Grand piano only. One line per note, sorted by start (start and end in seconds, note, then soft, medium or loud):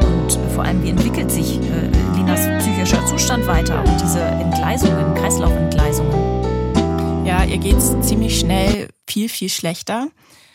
0.00 3.82 C4 medium
0.00 3.82 D#4 medium
0.00 3.83 F#4 medium
0.00 3.83 A4 medium
3.86 4.78 G3 soft
3.86 4.79 D4 soft
3.86 4.79 F#5 soft
3.86 4.19 G5 medium
4.21 4.51 E5 medium
4.53 4.83 G5 medium
4.83 5.11 G3 soft
4.83 5.11 D4 soft
4.83 5.12 F#4 soft
4.83 5.15 D5 medium
5.16 5.47 B4 medium
5.49 5.79 D5 medium
5.81 6.11 A4 medium
6.13 6.43 G4 medium
6.44 6.75 A4 medium
6.75 7.99 E4 medium
6.75 8.00 G4 medium
7.70 8.13 G3 soft
7.70 8.13 B3 soft
7.70 8.14 C4 medium